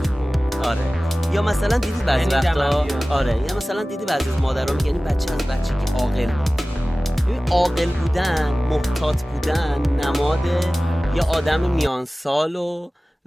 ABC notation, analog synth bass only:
X:1
M:4/4
L:1/16
Q:"Swing 16ths" 1/4=101
K:Clyd
V:1 name="Analog synth bass" clef=bass
C,,3 C,,3 E,,4 G,,,2 E,, C,,3 | D,,3 D,,2 G,,,3 z4 D,,3 D,, | E,,,3 E,,,3 G,,,4 D,,2 A,,, E,,,3 | B,,,3 B,,,2 D,,3 B,,,3 B,,,4 D,, |
C,,3 C,,3 E,,4 G,,,2 E,, C,,3 |]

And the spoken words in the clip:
چه بامزه. آره. یا مثلا دیدید بعضی یعنی وقتا آره. یا مثلا دیدی بعضی از مادرها میگن این بچه از بچگی عاقل بود. ببین عاقل بودن محتاط بودن نماد یا آدم میان سال و